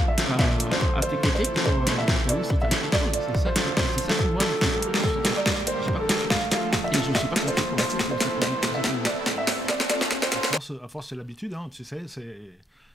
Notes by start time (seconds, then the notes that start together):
Already playing: D3 F3 A3 F4 A4, riser
0.08 E5
0.18 snare, closed hi-hat
0.39 E5, kick, snare
0.60 closed hi-hat
0.71 C5, snare
0.81 kick
1.02 C5, closed hi-hat
1.23 C3 E3 E4, kick, snare
1.35 C5
1.44 closed hi-hat
1.56 snare
1.65 C5, kick
1.87 snare, closed hi-hat
1.98 E5
2.08 kick, snare
2.29 D5, closed hi-hat
2.50 kick
2.61 E5
2.71 snare, closed hi-hat
2.92 D3 F3 A3 F4 D5, kick, snare
3.13 D5, closed hi-hat
3.35 kick
3.46 C5
3.56 snare, closed hi-hat
3.77 C5, kick, snare
3.98 closed hi-hat
4.09 A4, snare
4.19 kick
4.40 A4, snare, closed hi-hat
4.61 D3 G3 A#3 G4 A#4, kick, snare
4.73 A4
4.82 closed hi-hat
4.94 snare
5.04 A4, kick
5.25 snare, closed hi-hat
5.36 D5
5.46 kick, snare
5.67 C5, closed hi-hat
5.88 kick
6.00 A4
6.09 snare, closed hi-hat
6.30 F3 A3 F4 A4 F5, kick, snare
6.51 F5, snare, closed hi-hat, shaker
6.73 kick, snare
6.84 E5
6.94 snare, closed hi-hat, shaker
7.15 E5, kick, snare
7.36 snare, closed hi-hat
7.47 C5, shaker
7.57 kick, snare
7.78 C5, snare, open hi-hat
7.90 shaker
7.99 C3 E3 E4 A4, kick, snare
8.11 C5
8.20 snare, closed hi-hat, shaker
8.42 C5, kick, snare
8.63 snare, closed hi-hat, shaker
8.74 E5
8.84 kick, snare
9.05 D5, snare, closed hi-hat
9.26 kick, snare
9.38 E5
9.47 snare, open hi-hat
9.68 D3 F3 F4 D5, kick, snare
9.80 snare
9.90 D5, snare, closed hi-hat, shaker
10.01 snare
10.11 kick, snare
10.22 C5, snare
10.32 snare, closed hi-hat, shaker
10.43 snare
10.53 C5, kick, snare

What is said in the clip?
euh, à tes côtés pour au cas où s'il t'arrive quelque chose. C'est ça et c'est ça qui moi me fait peur le plus en fait. Je sais pas comment tu fais. Et je sais pas comment tu fais pour l'accepter aussi, pour vivre comme ça tous les jours. Bah, à force à force c'est l'habitude hein, tu sais c'est